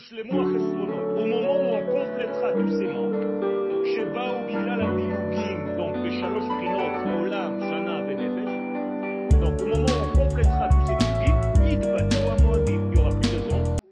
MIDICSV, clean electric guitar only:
0, 0, Header, 1, 2, 480
1, 0, Start_track
1, 0, Key_signature, 2, "major"
1, 0, Tempo, 561798
1, 270, Time_signature, 4, 2, 24, 8
1, 11783, End_track
2, 0, Start_track
2, 0, Title_t, "Clean electric guitar"
2, 0, Program_c, 0, 27
2, 274, Note_on_c, 0, 50, 69
2, 511, Note_on_c, 0, 57, 62
2, 756, Note_on_c, 0, 61, 61
2, 990, Note_off_c, 0, 57, 0
2, 999, Note_on_c, 0, 57, 53
2, 1229, Note_on_c, 0, 54, 58
2, 1460, Note_off_c, 0, 61, 0
2, 1471, Note_on_c, 0, 61, 61
2, 1692, Note_off_c, 0, 57, 0
2, 1702, Note_on_c, 0, 57, 50
2, 1934, Note_off_c, 0, 61, 0
2, 1945, Note_on_c, 0, 61, 57
2, 2195, Note_on_c, 0, 43, 77
2, 2238, Note_off_c, 0, 57, 0
2, 2239, Note_off_c, 0, 61, 0
2, 2241, Note_off_c, 0, 54, 0
2, 2436, Note_on_c, 0, 58, 57
2, 2674, Note_on_c, 0, 62, 63
2, 2912, Note_off_c, 0, 58, 0
2, 2921, Note_on_c, 0, 58, 52
2, 3163, Note_on_c, 0, 52, 58
2, 3188, Note_off_c, 0, 50, 0
2, 3401, Note_off_c, 0, 62, 0
2, 3404, Note_on_c, 0, 62, 59
2, 3628, Note_off_c, 0, 58, 0
2, 3638, Note_on_c, 0, 58, 52
2, 3871, Note_off_c, 0, 62, 0
2, 3874, Note_on_c, 0, 62, 54
2, 4110, Note_off_c, 0, 43, 0
2, 4114, Note_off_c, 0, 52, 0
2, 4119, Note_on_c, 0, 54, 70
2, 4165, Note_off_c, 0, 58, 0
2, 4351, Note_off_c, 0, 62, 0
2, 4354, Note_on_c, 0, 62, 63
2, 4593, Note_on_c, 0, 69, 61
2, 4832, Note_off_c, 0, 62, 0
2, 4836, Note_on_c, 0, 62, 52
2, 5078, Note_on_c, 0, 59, 61
2, 5310, Note_off_c, 0, 69, 0
2, 5319, Note_on_c, 0, 69, 61
2, 5549, Note_off_c, 0, 62, 0
2, 5552, Note_on_c, 0, 62, 51
2, 5791, Note_off_c, 0, 69, 0
2, 5795, Note_on_c, 0, 67, 56
2, 5929, Note_off_c, 0, 67, 0
2, 5929, Note_on_c, 0, 69, 47
2, 6032, Note_off_c, 0, 54, 0
2, 6035, Note_on_c, 0, 52, 70
2, 6084, Note_off_c, 0, 69, 0
2, 6277, Note_off_c, 0, 62, 0
2, 6281, Note_on_c, 0, 62, 60
2, 6508, Note_on_c, 0, 67, 61
2, 6745, Note_off_c, 0, 62, 0
2, 6748, Note_on_c, 0, 62, 50
2, 6985, Note_off_c, 0, 59, 0
2, 6989, Note_on_c, 0, 59, 66
2, 7225, Note_off_c, 0, 67, 0
2, 7235, Note_on_c, 0, 67, 62
2, 7472, Note_off_c, 0, 62, 0
2, 7476, Note_on_c, 0, 62, 57
2, 7705, Note_off_c, 0, 67, 0
2, 7715, Note_on_c, 0, 67, 61
2, 7951, Note_off_c, 0, 52, 0
2, 7951, Note_on_c, 0, 50, 75
2, 8000, Note_off_c, 0, 59, 0
2, 8003, Note_off_c, 0, 67, 0
2, 8192, Note_off_c, 0, 62, 0
2, 8195, Note_on_c, 0, 61, 57
2, 8436, Note_on_c, 0, 66, 60
2, 8661, Note_off_c, 0, 61, 0
2, 8672, Note_on_c, 0, 61, 51
2, 8906, Note_on_c, 0, 57, 60
2, 9133, Note_off_c, 0, 66, 0
2, 9143, Note_on_c, 0, 66, 63
2, 9377, Note_off_c, 0, 61, 0
2, 9387, Note_on_c, 0, 61, 53
2, 9617, Note_off_c, 0, 66, 0
2, 9627, Note_on_c, 0, 66, 58
2, 9872, Note_on_c, 0, 43, 72
2, 9919, Note_off_c, 0, 57, 0
2, 9919, Note_off_c, 0, 61, 0
2, 9920, Note_off_c, 0, 66, 0
2, 10108, Note_on_c, 0, 58, 54
2, 10345, Note_on_c, 0, 62, 61
2, 10587, Note_off_c, 0, 58, 0
2, 10596, Note_on_c, 0, 58, 55
2, 10834, Note_on_c, 0, 52, 66
2, 10860, Note_off_c, 0, 50, 0
2, 11067, Note_off_c, 0, 62, 0
2, 11070, Note_on_c, 0, 62, 66
2, 11300, Note_off_c, 0, 58, 0
2, 11311, Note_on_c, 0, 58, 60
2, 11550, Note_off_c, 0, 62, 0
2, 11553, Note_on_c, 0, 62, 60
2, 11783, Note_off_c, 0, 43, 0
2, 11783, Note_off_c, 0, 52, 0
2, 11783, Note_off_c, 0, 58, 0
2, 11783, Note_off_c, 0, 62, 0
2, 11783, End_track
0, 0, End_of_file